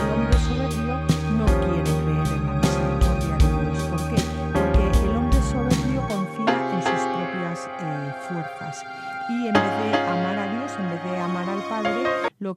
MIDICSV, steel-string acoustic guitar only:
0, 0, Header, 1, 2, 480
1, 0, Start_track
1, 0, Tempo, 769231
1, 203, Time_signature, 4, 2, 24, 8
1, 7664, End_track
2, 0, Start_track
2, 0, Title_t, "Steel-string acoustic guitar"
2, 0, Program_c, 0, 25
2, 0, Note_on_c, 0, 51, 83
2, 0, Note_on_c, 0, 58, 72
2, 0, Note_on_c, 0, 61, 72
2, 0, Note_on_c, 0, 67, 77
2, 198, Note_off_c, 0, 51, 0
2, 200, Note_on_c, 0, 51, 72
2, 204, Note_off_c, 0, 58, 0
2, 205, Note_off_c, 0, 61, 0
2, 206, Note_on_c, 0, 58, 71
2, 208, Note_on_c, 0, 61, 69
2, 210, Note_off_c, 0, 67, 0
2, 213, Note_on_c, 0, 67, 74
2, 430, Note_off_c, 0, 67, 0
2, 438, Note_on_c, 0, 67, 46
2, 440, Note_off_c, 0, 61, 0
2, 442, Note_off_c, 0, 51, 0
2, 444, Note_off_c, 0, 58, 0
2, 448, Note_on_c, 0, 61, 44
2, 455, Note_on_c, 0, 58, 43
2, 677, Note_off_c, 0, 58, 0
2, 677, Note_on_c, 0, 51, 61
2, 680, Note_off_c, 0, 67, 0
2, 685, Note_off_c, 0, 61, 0
2, 685, Note_on_c, 0, 58, 59
2, 694, Note_on_c, 0, 61, 64
2, 698, Note_on_c, 0, 67, 58
2, 911, Note_off_c, 0, 67, 0
2, 919, Note_on_c, 0, 67, 49
2, 920, Note_off_c, 0, 51, 0
2, 922, Note_off_c, 0, 61, 0
2, 924, Note_off_c, 0, 58, 0
2, 930, Note_on_c, 0, 61, 45
2, 939, Note_on_c, 0, 58, 43
2, 1161, Note_off_c, 0, 58, 0
2, 1161, Note_off_c, 0, 67, 0
2, 1162, Note_on_c, 0, 51, 78
2, 1166, Note_off_c, 0, 61, 0
2, 1168, Note_on_c, 0, 58, 73
2, 1175, Note_on_c, 0, 61, 80
2, 1176, Note_on_c, 0, 67, 75
2, 1631, Note_off_c, 0, 51, 0
2, 1638, Note_on_c, 0, 51, 59
2, 1641, Note_off_c, 0, 58, 0
2, 1646, Note_off_c, 0, 61, 0
2, 1649, Note_on_c, 0, 58, 64
2, 1653, Note_on_c, 0, 61, 68
2, 1655, Note_off_c, 0, 67, 0
2, 1657, Note_on_c, 0, 67, 66
2, 2112, Note_off_c, 0, 51, 0
2, 2120, Note_off_c, 0, 58, 0
2, 2120, Note_on_c, 0, 51, 74
2, 2122, Note_off_c, 0, 61, 0
2, 2127, Note_on_c, 0, 58, 75
2, 2129, Note_on_c, 0, 61, 81
2, 2133, Note_off_c, 0, 67, 0
2, 2135, Note_on_c, 0, 67, 91
2, 2351, Note_off_c, 0, 67, 0
2, 2359, Note_on_c, 0, 67, 56
2, 2361, Note_off_c, 0, 51, 0
2, 2361, Note_off_c, 0, 61, 0
2, 2365, Note_off_c, 0, 58, 0
2, 2369, Note_on_c, 0, 61, 48
2, 2377, Note_on_c, 0, 58, 42
2, 2596, Note_on_c, 0, 51, 62
2, 2599, Note_off_c, 0, 58, 0
2, 2601, Note_off_c, 0, 67, 0
2, 2602, Note_off_c, 0, 61, 0
2, 2606, Note_on_c, 0, 58, 57
2, 2610, Note_on_c, 0, 61, 60
2, 2617, Note_on_c, 0, 67, 71
2, 2827, Note_off_c, 0, 67, 0
2, 2835, Note_on_c, 0, 67, 52
2, 2837, Note_off_c, 0, 61, 0
2, 2839, Note_off_c, 0, 51, 0
2, 2844, Note_off_c, 0, 58, 0
2, 2845, Note_on_c, 0, 61, 50
2, 3073, Note_on_c, 0, 51, 69
2, 3079, Note_off_c, 0, 61, 0
2, 3079, Note_off_c, 0, 67, 0
2, 3082, Note_on_c, 0, 58, 77
2, 3086, Note_on_c, 0, 61, 79
2, 3088, Note_on_c, 0, 67, 86
2, 3551, Note_off_c, 0, 51, 0
2, 3556, Note_off_c, 0, 58, 0
2, 3558, Note_on_c, 0, 51, 54
2, 3562, Note_off_c, 0, 61, 0
2, 3563, Note_on_c, 0, 58, 63
2, 3570, Note_on_c, 0, 61, 62
2, 3574, Note_off_c, 0, 67, 0
2, 3576, Note_on_c, 0, 67, 59
2, 4041, Note_off_c, 0, 51, 0
2, 4043, Note_off_c, 0, 58, 0
2, 4046, Note_off_c, 0, 61, 0
2, 4361, Note_off_c, 0, 67, 0
2, 7664, End_track
0, 0, End_of_file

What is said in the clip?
el hombre soberbio no quiere creer en la misericordia de Dios. ¿Por qué? Porque el hombre soberbio confía en sus propias eh, fuerzas y en vez de amar a Dios, en vez de amar al Padre, lo